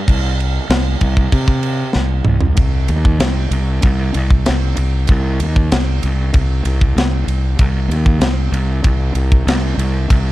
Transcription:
0.08 C2, kick, crash
0.40 crash
0.69 C2, snare, crash
1.01 C2, kick, crash
1.17 kick
1.32 C3, kick, crash
1.48 kick
1.63 crash
1.93 C2, snare
2.25 C2, mid tom
2.41 floor tom
2.57 C2, kick, ride
2.88 D#2, ride
3.05 kick
3.19 C2, snare, ride
3.51 C2, ride
3.82 C2, kick, ride
4.14 C2, ride
4.30 kick
4.46 C2, snare, ride
4.77 C2, ride
5.07 C2, kick, ride
5.40 D#2, ride
5.56 kick
5.72 C2, snare, ride
6.03 C2, ride
6.34 C2, kick, ride
6.65 C2, ride
6.81 kick
6.96 C2, snare, ride
7.27 C2, ride
7.59 C2, kick, ride
7.89 D#2, ride
8.06 kick
8.20 C2, snare, ride
8.52 C2, ride
8.84 C2, kick, ride
9.15 C2, ride
9.32 kick
9.47 C2, snare, ride
9.78 C2, ride
10.10 C2, kick, ride

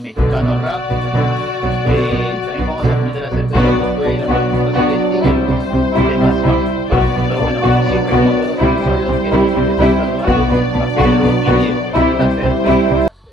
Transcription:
0.17 B1 B2 D3 F#4 D5, taiko
0.42 B1 B2 B3
0.89 B1 B2 B3
1.14 B1 B2 D3
1.62 B1 B2 F#3
1.86 B1 B2 D3
2.10 B1 B2 B3
2.58 B1 B2 B3
2.83 B1 B2 D3
3.31 B1 B2 F#3
3.55 B1 B2 F#3 B3 D4 F#4 D5, taiko
3.80 B1 B2 B3
4.04 B1 B2 B3 D4
4.28 B1 B2 B3 F#4
4.52 B1 B2 B3
4.76 B1 B2 B3 F#4
5.23 C2 C3 G3 E4 C5
5.47 C2 C3 G3
5.71 C2 C3 G3 C4
5.95 C2 C3 G3 E4
6.20 C2 C3 G3
6.44 C2 C3 G3 E4
6.92 B1 B2 F#3 B3 D4 F#4 D5, taiko
7.16 B1 B2 B3
7.39 B1 B2 B3 D4
7.63 B1 B2 B3 F#4
7.87 B1 B2 B3
8.11 B1 B2 B3 F#4
8.60 C2 C3 G3 E4 C5
8.83 C2 C3 G3
9.08 C2 C3 G3 C4
9.32 C2 C3 G3 E4
9.55 C2 C3 G3
9.79 C2 C3 G3 E4
10.27 B1 B2 F#3 B3 D4 F#4 D5, taiko
10.50 B1 B2 B3
10.74 B1 B2 B3 D4
10.97 B1 B2 F#4, taiko
11.02 B3
11.22 B1 B2 B3
11.47 B1 B2 B3 F#4
11.95 C2 C3 G3 E4 C5
12.19 C2 C3 G3
12.42 C2 C3 G3 C4
12.66 C2 C3 G3 E4
12.90 C2 C3 G3

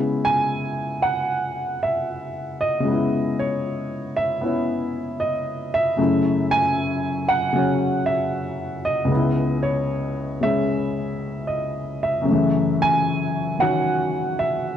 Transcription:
Already playing: C#3 G#3 B3 E4 E5
0.25 G#5
1.02 F#5
1.83 E5
2.61 D#5
2.80 C#3
2.84 G#3 B3
2.92 E4
3.39 C#5
4.16 E5
4.41 B3 C#4 E4
5.20 D#5
5.74 E5
5.97 F#2 C#3 A3
6.02 E4
6.51 G#5
7.29 F#5
7.53 C#3 F#3 C#4
8.06 E5
8.85 D#5
9.05 C#2 C#3
9.12 B3 E4
9.63 C#5
10.41 C#3 G#3 C#4 E5
11.47 D#5
12.03 E5
12.21 F#2 C#3
12.28 E3 A3
12.82 G#5
13.59 D#3 C#4 F#4 F#5
14.39 E5

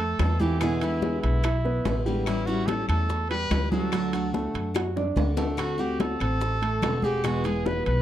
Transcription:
Already playing: F2 A4
0.00 A3 A4
0.19 E2 E3 A3 C4 F4, high bongo, low bongo, high conga, high timbale, low timbale, claves
0.39 E3 A3 C4 E4 F4 G4, high bongo, high conga
0.60 B2 D3 E3 G#3 B3 E4 G#4, high bongo, high conga, high timbale, claves
0.81 D3 G#3 B3 E4, high bongo, high conga, high timbale
1.02 G#3 G#4, high bongo, high conga, low timbale
1.22 B1 E4, high bongo, high conga, high timbale
1.43 E4 E5, muted steel-string acoustic guitar stroke, high bongo, high conga, high timbale, claves
1.65 B3 B4, high bongo, high conga
1.85 A1 D3 G#3 B3 E4, high bongo, low bongo, high conga, high timbale, low timbale
2.05 D3 G3 G#3 B3 E4 G4
2.24 E3 G3 C#4 E4, high bongo, high conga, high timbale, claves
2.29 E4
2.46 G3 C#4 E4 F#4 E5, high bongo, high conga
2.67 A4, high bongo, high conga, high timbale, low timbale
2.88 E2 A3 A4, high bongo, high timbale, claves
3.09 muted steel-string acoustic guitar stroke, high bongo, high conga
3.30 G3 G4 B4, high conga, high timbale
3.51 D2 E3 G3 C#4 E4, high bongo, low bongo, high conga, high timbale, low timbale, claves
3.71 F#3 G3 C#4 E4 F#4 A4, high bongo, high conga
3.92 D3 F#3 A3 D4 F#4, high bongo, high conga, high timbale, claves
4.13 A3 D4 F#4, high bongo, high conga, high timbale
4.34 A3 A4, high bongo, high conga, low timbale
4.54 F#2, high bongo, high conga, high timbale
4.74 F#4 F#5, muted steel-string acoustic guitar stroke, high bongo, high conga, high timbale, claves
4.96 D4 D5, low bongo, high conga
5.16 D2 D3 A3 D4 F#4, low bongo, high conga, high timbale
5.37 A3 D4 F#4 A4, low bongo, low timbale
5.57 D3 A3 C4 F#4, high bongo, high conga, high timbale, claves
5.78 A3 C4 F#4 G4 F#5, high bongo, high conga
6.00 A4, high bongo, high conga, high timbale, low timbale
6.20 A1 C4 A4 C5, high bongo, high timbale, claves
6.41 muted steel-string acoustic guitar stroke, high bongo, high conga
6.62 A3 A4, high conga, high timbale
6.82 E1 D3 A3 C4 F#4, high bongo, low bongo, high conga, high timbale, low timbale, claves
7.02 G#3 A3 C4 F#4 G4 G#4, high bongo, high conga
7.24 B2 E3 G#3 B3 E4 F#4 G#4, high bongo, high conga, high timbale, claves
7.44 E3 G#3 B3 E4 G#4, high bongo, high conga, high timbale
7.66 B3 B4, high bongo, high conga, low timbale
7.86 B1 B4, high bongo, high conga, high timbale

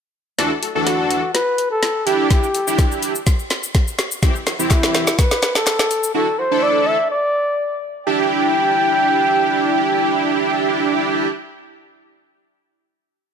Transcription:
0.38 E3 D4 F#4 A4, snare, closed hi-hat
0.62 F#4 A4, closed hi-hat
0.75 E3 D4 F#4 A4
0.87 F#4, snare, closed hi-hat
1.11 closed hi-hat
1.34 B4, snare, closed hi-hat
1.58 closed hi-hat
1.71 A4
1.83 snare, closed hi-hat
2.06 D4 E4 G4, closed hi-hat
2.31 G4, kick, snare, closed hi-hat, shaker
2.43 shaker
2.54 E4 A4, closed hi-hat, shaker
2.67 D4 E4 G4, shaker
2.79 kick, snare, closed hi-hat, shaker
2.92 shaker
3.03 closed hi-hat, shaker
3.15 shaker
3.27 kick, snare, closed hi-hat, shaker
3.39 shaker
3.50 snare, closed hi-hat, shaker
3.63 shaker
3.75 kick, snare, closed hi-hat, shaker
3.88 shaker
3.99 snare, closed hi-hat, shaker
4.11 shaker
4.22 E3 C4 E4 G4, kick, snare, closed hi-hat, shaker
4.35 shaker
4.46 E4 F#4, snare, closed hi-hat, shaker
4.59 E3 C4 E4 G4, shaker
4.71 E4, kick, snare, clap, closed hi-hat, shaker
4.83 snare, shaker
4.95 snare, closed hi-hat, shaker
5.07 snare, shaker
5.19 B4, kick, snare, closed hi-hat, shaker
5.31 snare, shaker
5.42 snare, closed hi-hat, shaker
5.55 A4, snare, shaker
5.67 snare, clap, closed hi-hat, shaker
5.79 snare, shaker
5.91 closed hi-hat, shaker
6.03 shaker
6.14 D4 E4 F#4 A4
6.38 E4 F#4 C5
6.51 D4 E4 A4
6.63 D5
6.87 E5
7.11 D5
8.07 D4 E4 G4 G5

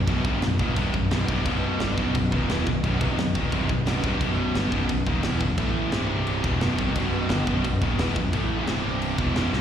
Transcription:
Already playing: B3 F#4 B4 D#5
0.07 B0 B1 F#2 B2, kick, crash
0.25 C1 C2 G2 C3, kick
0.42 B0 B1 F#2, snare, crash
0.59 D#1 D#2 A#2 D#3, kick
0.76 C1 C2 G2 C3, kick, crash
0.94 B0 B1 F#2, kick
1.11 B0 B1 F#2 B2, snare, crash
1.28 C1 C2 G2 C3, kick
1.46 B0 B1 F#2 B2, kick, crash
1.80 G1 G2 D3 G3, snare, crash
1.98 B0 B1 F#2 B2, kick
2.15 B0 B1 F#2, kick, crash
2.32 D#1 D#2 A#2 D#3, kick
2.50 E1 E2 B2 E3, snare, crash
2.67 B0 B1 F#2, kick
2.84 B0 B1 F#2 B2, kick, crash
3.01 C1 C2 G2 C3, kick
3.18 B0 B1 F#2, snare, crash
3.35 D#1 D#2 A#2 D#3, kick
3.52 C1 C2 G2 C3, kick, crash
3.69 B0 B1 F#2, kick
3.86 B0 B1 F#2 B2, snare, crash
4.04 C1 C2 G2 C3, kick
4.21 B0 B1 F#2 B2, kick, crash
4.55 G1 G2 D3 G3, snare, crash
4.71 B0 B1 F#2 B2, kick
4.89 B0 B1 F#2, kick, crash
5.07 D#1 D#2 A#2 D#3, kick
5.23 E1 E2 B2 E3, snare, crash
5.41 B0 B1 F#2, kick
5.57 A1 A2 E3 A3 E4 A4, kick, crash
5.92 C1 C2 G2 C3 G3 C4 C5, snare, crash
6.27 crash
6.44 E1 E2 B2 E3 B3 F#4 B4 D#5, kick
6.61 B0 B1 F#2 B2, snare, crash
6.78 C1 C2 G2 C3, kick
6.96 B0 B1 F#2 B2, kick, crash
7.30 G1 G2 D3 G3, snare, crash
7.47 B0 B1 F#2 B2, kick
7.64 B0 B1 F#2, kick, crash
7.81 D#1 D#2 A#2 D#3, kick
7.99 E1 E2 B2 E3, snare, crash
8.16 B0 B1 F#2, kick
8.33 A1 A2 E3 A3 E4 A4, kick, crash
8.66 C1 C2 G2 C3 G3 C4 C5, snare, crash
9.02 crash
9.18 E1 E2 B2 E3 B3 F#4 B4 D#5, kick
9.36 B0 B1 F#2 B2, snare, crash
9.53 C1 C2 G2 C3, snare

